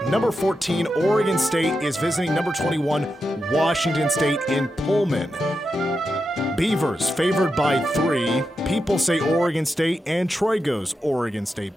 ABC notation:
X:1
M:3/4
L:1/8
Q:"Swing" 1/4=190
K:G
V:1 name="Accordion"
^c z4 B | c A3 c d | e f g3 z | [K:C] z3 d2 e |
f d2 c2 z | z3 d2 e | f e2 f2 z | z3 d2 e |
f d2 c2 z | z3 d2 e |]
V:2 name="Steel-string acoustic guitar"
[A,,^C,E,A,^CG] z [A,,C,E,A,CG] z [A,,C,E,A,CG] z | [D,A,CFA] z [D,A,CFA] z [D,A,CFA] z | [G,,D,F,B,DG] z [G,,D,F,B,DG] z [G,,D,F,B,DG] z | [K:C] [C,G,B,EG] z [C,G,B,EG] z [C,G,B,EG] z |
[F,CEA] z [F,CEA] z [F,CEA] z | [D,F,CDA] z [D,F,CDA] z [D,F,CDA] z | [G,,C,F,CDG] z [G,,C,F,CDG] z [G,,C,F,CDG] z | [C,G,B,EG] z [C,G,B,EG] z [C,G,B,EG] z |
[A,,E,G,CEA] z [A,,E,G,CEA] z [A,,E,G,CEA] z | [_A,,C,F,CD_A] z [A,,C,F,CDA] z [A,,C,F,CDA] z |]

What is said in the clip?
Number 14, Oregon State is visiting number 21, Washington State in Pullman. Beavers favored by three. People say Oregon State, and Troy goes Oregon State.